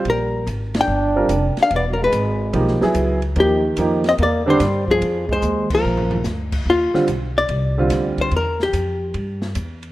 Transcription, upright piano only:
X:1
M:4/4
L:1/8
Q:"Swing" 1/4=145
K:Eb
V:1 name="Upright piano"
z4 z [G,CFB] z2 | z4 [F,B,EG] [_G,=B,=E^G]2 z | [F,B,EG] z [F,B,EG] z2 [D,G,CD] z2 | z8 |
z [D,G,CF] z3 [D,G,CF]3 | z8 |]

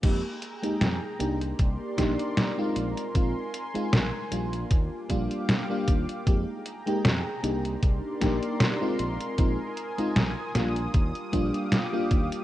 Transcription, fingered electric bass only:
X:1
M:4/4
L:1/8
Q:"Swing 16ths" 1/4=77
K:Bbmix
V:1 name="Fingered electric bass" clef=bass
F,, z F,, C,, C,, B,,, z B,,, | B,,, z B,,, B,,, E,, B,,, z E,, | F,, z F,, C,, C,, B,,, z B,,, | B,,, z B,,, B,,, E,, B,,, z E,, |]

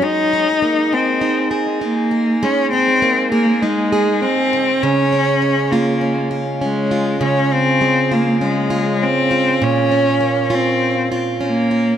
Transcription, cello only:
X:1
M:4/4
L:1/8
Q:"Swing 16ths" 1/4=100
K:Abmix
V:1 name="Cello"
E3 C2 z B,2 | D C2 B, A,2 C2 | D3 B,2 z A,2 | D C2 B, A,2 C2 |
D3 C2 z B,2 |]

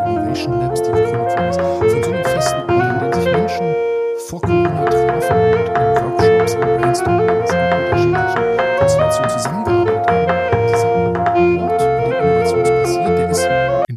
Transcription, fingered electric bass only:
X:1
M:2/4
L:1/8
Q:"Swing 16ths" 1/4=138
K:Fphr
V:1 name="Fingered electric bass" clef=bass
F,,,2 C,,2 | B,,,2 F,,2 | F,,,2 C,,2 | B,,,2 F,,2 |
z4 | F,,2 C,,2 | F,,2 C,,2 | F,,2 C,,2 |
F,,2 F,,2 | E,,2 B,,,2 | E,,2 B,,,2 | B,,,2 F,,2 |
B,,,2 F,,2 | F,,2 C,,2 | F,,2 C,,2 | F,,2 C,,2 |]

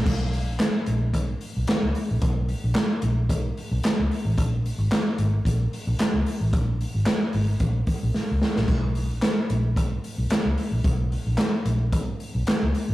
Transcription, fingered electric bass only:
X:1
M:4/4
L:1/16
Q:"Swing 16ths" 1/4=111
K:Bbm
V:1 name="Fingered electric bass" clef=bass
=B,,,3 _B,,, z2 B,,,2 =B,,,2 z B,,, z ^C,, z _B,,, | =B,,,3 _B,,, z2 B,,,2 =B,,,2 z B,,, z ^C,, z =A,,, | B,,,3 A,,, z2 A,,,2 B,,,2 z B,,, z D,, z =A,,, | B,,,3 A,,, z2 A,,,2 B,,,2 z B,,, z D,, z B,,, |
=B,,,3 _B,,, z2 B,,,2 =B,,,2 z B,,, z ^C,, z _B,,, | =B,,,3 _B,,, z2 B,,,2 =B,,,2 z B,,, z ^C,, z =A,,, |]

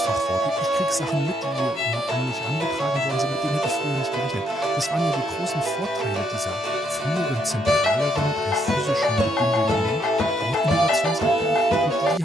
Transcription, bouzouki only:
X:1
M:9/8
L:1/16
Q:3/8=118
K:D
V:1 name="Bouzouki"
[A,,E,CE] [E,CE] [A,,E,CE]2 [A,,E,CE]2 [A,,E,CE] [E,CE] [A,,E,CE]2 [A,,E,CE]2 [A,,E,CE] [E,CE] [A,,E,CE]2 [A,,E,CE]2 | [A,,F,CE] [F,CE] [A,,F,CE]2 [A,,F,CE]2 [A,,F,CE] [F,CE] [A,,F,CE]2 [A,,F,CE]2 [A,,F,CE] [F,CE] [A,,F,CE]2 [A,,F,CE]2 | [G,,D,B,E] [D,B,E] [G,,D,B,E]2 [G,,D,B,E]2 [G,,D,B,E] [D,B,E] [G,,D,B,E]2 [G,,D,B,E]2 [G,,D,B,E] [D,B,E] [G,,D,B,E]2 [G,,D,B,E]2 | [G,,D,A,E] [D,A,E] [G,,D,A,E]2 [G,,D,A,E]2 [G,,D,A,E] [D,A,E] [G,,D,A,E]2 [G,,D,A,E]2 [A,,E,CG] [E,CG] [A,,E,CG]2 [A,,E,CG]2 |
[A,,D,A,F] [D,A,F] [A,,D,A,F]2 [A,,D,A,F]2 [A,,D,A,F] [D,A,F] [A,,D,A,F]2 [A,,D,A,F]2 [A,,D,A,F] [D,A,F] [A,,D,A,F]2 [A,,D,A,F]2 | [A,,D,A,F] [D,A,F] [A,,D,A,F]2 [A,,D,A,F]2 [A,,D,A,F] [D,A,F] [A,,D,A,F]2 [A,,D,A,F]2 [A,,D,A,F] [D,A,F] [A,,D,A,F]2 [A,,D,A,F]2 | [A,,E,CE] [E,CE] [A,,E,CE]2 [A,,E,CE]2 [A,,E,CE] [E,CE] [A,,E,CE]2 [A,,E,CE]2 [A,,E,CE] [E,CE] [A,,E,CE]2 [A,,E,CE]2 | [G,,E,B,E] [E,B,E] [G,,E,B,E]2 [G,,E,B,E]2 [G,,E,B,E] [E,B,E] [G,,E,B,E]2 [G,,E,B,E]2 [G,,E,B,E] [E,B,E] [G,,E,B,E]2 [G,,E,B,E]2 |]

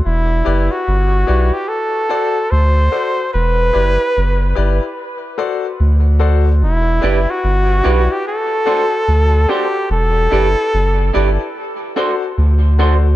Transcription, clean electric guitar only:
X:1
M:4/4
L:1/8
Q:"Swing 16ths" 1/4=73
K:Em
V:1 name="Clean electric guitar"
z8 | z8 | z [DGB] z [DGB] z [DFc] z [DFc] | z [DGB] z [DGB] z [DFc] z [DFc] |]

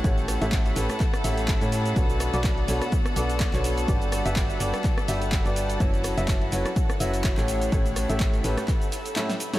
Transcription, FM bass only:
X:1
M:4/4
L:1/16
Q:"Swing 16ths" 1/4=125
K:Amix
V:1 name="FM bass" clef=bass
A,,,3 A,,,3 A,,, z3 A,,,3 A,,3 | B,,,3 B,,,3 B,,, z3 B,,,3 B,,,3 | G,,,3 G,,,3 G,,, z3 G,,,3 G,,,3 | F,,,3 F,,,3 F,,, z3 F,,,3 A,,,3 |
A,,,3 A,,,3 A,,, z8 z |]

